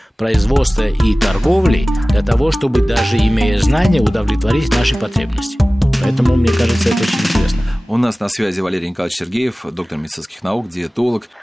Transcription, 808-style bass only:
0.34 D1
0.56 D1
1.00 D1
1.44 D2
1.66 D1
1.99 A1
2.10 G1
2.31 G1
2.75 G1
2.97 G2
3.19 G1
3.63 G1
3.85 A1
4.07 A1
4.50 A1
5.16 A1
5.60 C2
5.82 C3
6.25 E2
7.35 D1

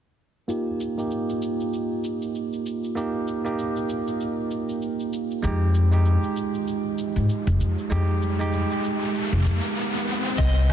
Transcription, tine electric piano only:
0.48 A#3 D#4 G4
0.97 A#3 D#4 G4
2.95 A#3 D#4 G4
3.44 A#3 D#4 G4
5.42 G#3 D#4 G4
5.92 G#3 D#4 G4
7.90 G#3 D#4 G4
8.39 G#3 D#4 G4

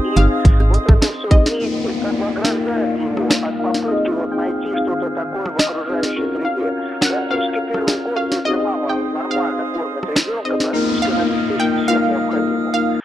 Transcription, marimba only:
0.16 C4 D#4 G#4 C5
1.30 C4 D#4 G#4 C5
1.59 A#3 D#4 F4 A#4
2.03 A#3 D#4 F4 A#4
2.45 A#3 D#4 F4 A#4
2.73 A#3 D#4 F4 A#4
3.17 A#3 D#4 F4 A#4
3.59 A#3 D#4 F4 A#4
3.87 C4 D#4 F4 G#4
4.31 C4 D#4 F4 G#4
4.73 C4 D#4 F4 G#4
5.87 C4 D#4 F4 G#4
6.16 C#4 F4 F#4 A#4
6.60 C#4 F4 F#4 A#4
7.02 C#4 F4 F#4 A#4
7.30 C#4 F4 F#4 A#4
7.74 C#4 F4 F#4 A#4
8.16 C#4 F4 F#4 A#4
8.45 C4 D#4 G#4 C5
8.88 C4 D#4 G#4 C5
9.30 C4 D#4 G#4 C5
10.45 C4 D#4 G#4 C5
10.73 A#3 D#4 F4 A#4
11.17 A#3 D#4 F4 A#4
11.59 A#3 D#4 F4 A#4
11.87 A#3 D#4 F4 A#4
12.31 A#3 D#4 F4 A#4
12.73 A#3 D#4 F4 A#4

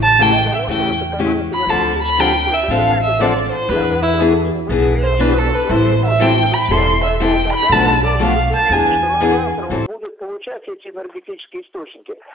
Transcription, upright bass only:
Already playing: A1
0.67 E2
1.67 D2
2.68 A1
3.69 E2
4.69 B1
5.69 A1
6.68 E1
7.70 B1
8.69 E2
9.70 A1

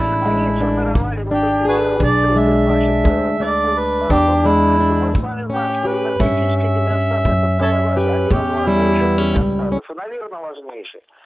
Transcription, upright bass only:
Already playing: A1
0.95 G#1
2.00 B1
3.05 D2
4.10 E2
5.15 A2
6.20 G2
7.25 F#2
8.31 E2
9.36 C#2

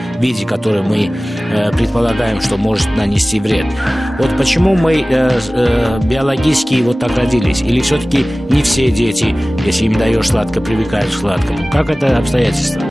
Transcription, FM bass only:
1.73 G#1
2.80 G#1
2.99 D#1
3.51 C2
4.23 G#1
5.65 G#1
5.85 D#1
7.09 G#1
7.44 A#1
8.51 A#1
8.71 F1
9.23 D2
9.94 A#1
11.37 A#1
11.56 F1
12.08 A#1
12.64 F1

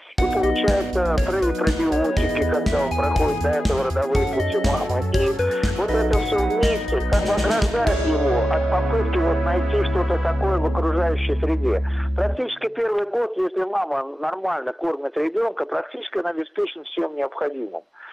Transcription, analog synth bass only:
0.18 B1
0.43 B1
0.68 B1
0.93 B1
1.05 B1
1.18 B1
1.42 B1
1.67 B1
1.92 B1
2.17 E2
2.41 E2
2.66 E2
2.91 E2
3.03 E2
3.16 E2
3.41 E2
3.65 E2
3.90 E2
4.15 F#2
4.40 F#2
4.65 F#2
4.89 F#2
5.02 F#2
5.14 F#2
5.39 F#2
5.63 F#2
5.89 B1
6.38 B1
6.63 B1
6.88 B1
7.00 B1
7.13 B1
7.37 B1
7.62 B1
7.87 C#2

